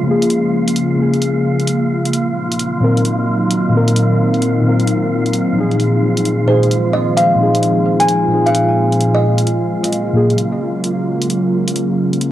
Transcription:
0.00 2.10 C#3 medium
0.00 0.93 C#3 medium
0.00 2.10 F3 medium
0.00 2.10 G#3 medium
0.00 5.76 A#3 medium
0.00 2.10 F4 medium
0.00 12.31 F4 medium
0.00 12.31 F5 medium
0.07 0.97 A#3 medium
0.07 0.99 G#4 medium
0.22 closed hi-hat soft
0.30 closed hi-hat soft
0.67 closed hi-hat soft
0.76 closed hi-hat medium
0.94 2.10 C#3 medium
0.94 2.12 A#3 medium
1.02 2.14 G#4 medium
1.14 closed hi-hat soft
1.22 closed hi-hat soft
1.60 closed hi-hat soft
1.67 closed hi-hat medium
2.05 closed hi-hat medium
2.12 9.42 A#2 medium
2.12 9.42 D#3 medium
2.12 5.75 F#3 medium
2.12 9.42 C4 medium
2.12 5.76 D#4 medium
2.12 closed hi-hat medium
2.52 closed hi-hat soft
2.59 closed hi-hat medium
2.80 3.01 A#2 medium
2.80 3.02 D#3 medium
2.80 3.02 C4 medium
2.80 3.03 A#4 medium
2.97 closed hi-hat soft
3.05 closed hi-hat soft
3.51 closed hi-hat medium
3.69 4.60 A#2 medium
3.69 4.62 D#3 medium
3.74 4.64 C4 medium
3.74 4.65 A#4 medium
3.88 closed hi-hat medium
3.96 closed hi-hat soft
4.34 closed hi-hat soft
4.42 closed hi-hat soft
4.61 5.51 A#2 medium
4.61 5.54 D#3 medium
4.67 5.56 C4 medium
4.67 5.57 A#4 medium
4.80 closed hi-hat soft
4.87 closed hi-hat soft
5.26 closed hi-hat soft
5.33 closed hi-hat soft
5.52 6.44 A#2 medium
5.52 6.46 F3 medium
5.58 6.47 D#4 medium
5.58 6.48 G#4 medium
5.71 closed hi-hat soft
5.79 9.42 F3 medium
5.79 12.31 G#3 medium
5.79 12.31 F4 medium
5.79 closed hi-hat soft
6.17 closed hi-hat soft
6.25 closed hi-hat soft
6.46 6.67 A#2 medium
6.46 6.68 F3 medium
6.46 6.69 D#4 medium
6.46 6.72 C5 medium
6.50 6.69 G#4 medium
6.63 closed hi-hat soft
6.71 closed hi-hat soft
6.93 7.18 D#5 medium
7.17 7.41 F5 medium
7.17 closed hi-hat soft
7.35 8.26 A#2 medium
7.35 8.28 F3 medium
7.40 8.30 D#4 medium
7.40 8.31 G#4 medium
7.55 closed hi-hat soft
7.63 closed hi-hat soft
8.00 8.43 G#5 medium
8.00 closed hi-hat soft
8.09 closed hi-hat soft
8.27 9.43 A#2 medium
8.27 9.44 F3 medium
8.32 9.45 D#4 medium
8.32 9.47 G#4 medium
8.46 8.70 F5 medium
8.46 closed hi-hat soft
8.55 closed hi-hat soft
8.92 closed hi-hat soft
9.00 closed hi-hat soft
9.14 9.46 D#5 medium
9.38 closed hi-hat soft
9.47 12.31 C#3 medium
9.47 12.31 F#3 medium
9.47 12.31 A#3 medium
9.47 closed hi-hat soft
9.84 closed hi-hat soft
9.92 closed hi-hat medium
10.13 10.34 A#2 medium
10.13 10.34 F#3 medium
10.13 10.35 A#3 medium
10.13 10.36 F4 medium
10.17 10.36 G#4 medium
10.30 closed hi-hat soft
10.38 closed hi-hat soft
10.84 closed hi-hat soft
11.22 closed hi-hat soft
11.30 closed hi-hat soft
11.68 closed hi-hat soft
11.76 closed hi-hat medium
12.13 closed hi-hat soft
12.21 closed hi-hat medium

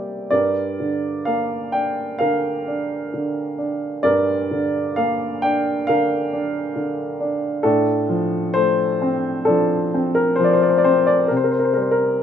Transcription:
0.00 0.27 C3 medium
0.00 0.34 G3 soft
0.00 0.34 A#3 soft
0.00 0.28 D5 soft
0.00 0.34 E5 soft
0.00 0.34 G5 soft
0.31 4.01 G2 soft
0.31 2.18 A#4 soft
0.31 1.30 D5 medium
0.80 2.19 D3 soft
1.25 3.09 A#3 soft
1.25 1.75 F5 medium
1.72 2.66 D4 soft
1.72 2.22 G5 medium
2.19 3.12 D3 soft
2.19 4.01 A#4 medium
2.19 4.00 F5 medium
2.68 3.57 D4 soft
3.14 4.50 D3 soft
3.58 5.40 D4 soft
4.03 7.61 G2 soft
4.03 5.85 A#4 medium
4.03 4.93 D5 medium
4.51 5.87 D3 soft
4.96 6.73 A#3 soft
4.96 5.40 F5 medium
5.42 6.31 D4 soft
5.42 5.85 G5 medium
5.87 6.74 D3 soft
5.87 7.61 A#4 medium
5.87 7.60 F5 medium
6.33 7.19 D4 soft
6.76 7.62 D3 soft
7.21 7.63 D4 soft
7.63 11.25 A2 medium
7.63 9.44 D4 medium
7.63 8.51 A4 medium
8.09 9.47 F3 soft
8.54 10.35 A3 soft
8.54 9.43 C5 medium
9.02 9.93 C4 medium
9.45 10.38 F3 medium
9.45 11.25 D4 medium
9.45 10.17 A4 medium
9.94 10.83 C4 medium
10.15 10.39 A#4 medium
10.36 11.27 F3 soft
10.36 10.45 C5 medium
10.44 10.53 D5 medium
10.53 10.61 C5 medium
10.62 10.70 D5 medium
10.69 10.77 C5 medium
10.78 10.85 D5 medium
10.84 11.29 C4 soft
10.84 11.07 C5 medium
11.07 11.30 D5 medium
11.28 12.22 C3 medium
11.28 11.37 A#4 medium
11.36 11.45 C5 medium
11.44 11.53 A#4 medium
11.51 11.60 C5 medium
11.59 11.68 A#4 medium
11.64 11.75 C5 medium
11.74 12.22 G3 soft
11.74 11.83 A#4 medium
11.81 11.91 C5 soft
11.91 12.19 A#4 medium

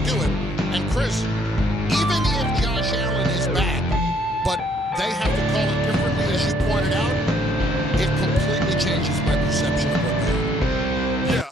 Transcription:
0.00 0.22 D1 loud
0.00 0.24 D2 loud
0.00 0.21 D6 loud
0.25 0.88 G1 loud
0.25 0.91 G2 loud
0.25 kick loud
0.58 snare loud
0.58 ride bell medium
0.91 1.55 A1 loud
0.91 1.58 A2 loud
0.91 kick loud
1.24 ride bell medium
1.43 snare soft
1.58 2.21 G#1 loud
1.58 2.24 G#2 loud
1.58 kick loud
1.91 snare loud
1.91 ride bell medium
1.95 2.12 D6 loud
2.12 2.27 C6 loud
2.25 2.57 D1 medium
2.25 2.58 D2 loud
2.25 2.42 A5 medium
2.25 kick loud
2.42 2.58 G5 medium
2.58 3.55 C2 loud
2.58 3.58 C3 loud
2.58 2.77 F5 medium
2.58 kick loud
2.58 ride bell medium
2.77 2.91 D5 medium
2.92 3.57 D5 loud
3.25 snare loud
3.25 ride bell medium
3.58 3.90 F1 medium
3.58 3.91 F2 loud
3.58 kick loud
3.92 4.57 A5 loud
3.92 kick loud
3.92 crash loud
4.60 4.92 G5 medium
4.93 5.25 C5 loud
4.93 5.26 A5 loud
5.25 5.83 D1 loud
5.25 6.91 D2 medium
5.25 6.92 A2 medium
5.25 6.92 D3 loud
5.25 6.23 D5 loud
5.25 kick loud
5.25 crash loud
5.59 closed hi-hat medium
5.93 6.50 F1 loud
5.93 snare loud
5.93 closed hi-hat loud
6.27 7.27 D5 loud
6.27 closed hi-hat loud
6.59 7.17 F1 medium
6.59 kick loud
6.59 closed hi-hat loud
6.77 closed hi-hat soft
6.93 7.25 D2 medium
6.93 7.25 A2 medium
6.93 7.25 D3 loud
6.93 closed hi-hat medium
7.11 closed hi-hat medium
7.25 7.83 A1 medium
7.25 7.91 D2 medium
7.25 7.92 A2 medium
7.25 7.93 D3 medium
7.25 7.93 C5 loud
7.25 snare loud
7.25 closed hi-hat loud
7.45 snare soft
7.45 closed hi-hat soft
7.58 7.89 D2 medium
7.58 7.91 A2 medium
7.58 7.91 D3 medium
7.58 kick medium
7.58 closed hi-hat medium
7.78 closed hi-hat soft
7.92 8.51 D1 loud
7.92 9.58 D2 medium
7.92 9.59 A2 medium
7.92 9.59 D3 loud
7.92 8.28 C5 loud
7.92 kick loud
7.92 closed hi-hat loud
8.27 8.96 D5 loud
8.27 closed hi-hat medium
8.45 closed hi-hat soft
8.60 9.17 F1 loud
8.60 snare loud
8.60 closed hi-hat loud
8.94 9.25 F5 loud
8.94 closed hi-hat medium
9.27 9.84 F1 loud
9.27 10.30 D5 loud
9.27 kick loud
9.27 closed hi-hat loud
9.60 9.93 D2 medium
9.60 9.92 A2 medium
9.60 9.92 D3 medium
9.60 closed hi-hat medium
9.77 closed hi-hat soft
9.94 10.51 A1 loud
9.94 10.59 D2 medium
9.94 10.59 A2 medium
9.94 10.60 D3 medium
9.94 snare loud
9.94 closed hi-hat loud
10.12 closed hi-hat soft
10.25 10.59 D2 medium
10.25 10.58 A2 medium
10.25 10.58 D3 medium
10.25 10.61 A4 medium
10.25 kick medium
10.25 closed hi-hat medium
10.60 11.18 C2 loud
10.60 11.42 C3 medium
10.60 11.42 G3 medium
10.60 11.42 C4 loud
10.60 11.42 C5 loud
10.60 kick loud
10.60 crash loud
10.96 closed hi-hat medium
11.28 11.42 E1 medium
11.28 snare loud
11.28 closed hi-hat loud

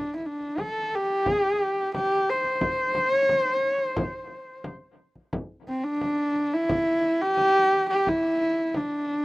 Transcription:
0.00 0.15 D4 medium
0.16 0.27 E4 medium
0.26 0.61 D4 medium
0.41 frame drum soft
0.58 0.96 A4 medium
0.58 frame drum medium
0.93 1.95 G4 loud
0.93 frame drum soft
1.26 frame drum medium
1.95 2.31 G4 loud
1.95 frame drum medium
2.29 3.13 C5 medium
2.44 frame drum soft
2.61 frame drum medium
2.95 frame drum medium
3.12 3.36 C#5 medium
3.12 frame drum soft
3.29 frame drum medium
3.36 3.60 C5 medium
3.60 3.83 C#5 medium
3.60 frame drum soft
3.83 4.67 C5 medium
3.96 frame drum medium
4.64 frame drum medium
5.15 frame drum soft
5.33 frame drum medium
5.67 5.86 C4 medium
5.67 frame drum soft
5.84 6.55 D4 loud
6.01 frame drum medium
6.35 frame drum soft
6.54 7.23 E4 loud
6.69 frame drum medium
7.22 7.89 G4 loud
7.37 frame drum medium
7.72 frame drum soft
7.90 8.10 G4 loud
8.07 8.77 E4 loud
8.07 frame drum medium
8.41 frame drum soft
8.74 9.24 D4 medium
8.74 frame drum medium

